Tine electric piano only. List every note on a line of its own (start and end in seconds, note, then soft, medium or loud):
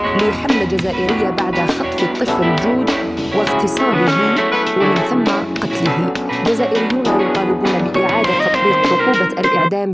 0.00 1.04 G#3 medium
0.00 1.05 B3 medium
0.00 1.05 C#4 medium
0.00 1.05 E4 medium
0.00 1.05 F#4 medium
1.07 2.25 G3 medium
1.07 2.25 B3 medium
1.07 2.26 D4 medium
1.07 2.26 E4 medium
1.07 2.26 F#4 medium
2.26 3.44 G3 medium
2.26 3.44 B3 medium
2.26 3.45 C#4 medium
2.26 3.45 E4 medium
2.26 3.45 A4 medium
3.46 4.93 F#3 medium
3.46 4.93 A3 medium
3.46 4.93 C#4 medium
3.46 4.94 E4 medium
3.46 4.94 G#4 medium
4.96 5.84 F#3 medium
4.96 5.86 A3 soft
4.96 5.85 C#4 soft
4.96 5.86 E4 soft
4.96 5.86 G#4 medium
5.85 7.02 F#3 medium
5.85 7.02 B3 medium
5.85 7.03 C#4 medium
5.85 7.03 D4 medium
5.85 7.03 A4 medium
7.04 8.21 F#3 medium
7.04 8.22 B3 medium
7.04 8.22 D4 medium
7.04 8.22 E4 medium
7.04 8.22 G#4 medium
7.65 8.20 D5 medium
8.23 9.70 G3 medium
8.23 9.70 C4 medium
8.23 9.70 D#4 medium
8.23 9.70 F4 medium
8.23 9.70 A#4 medium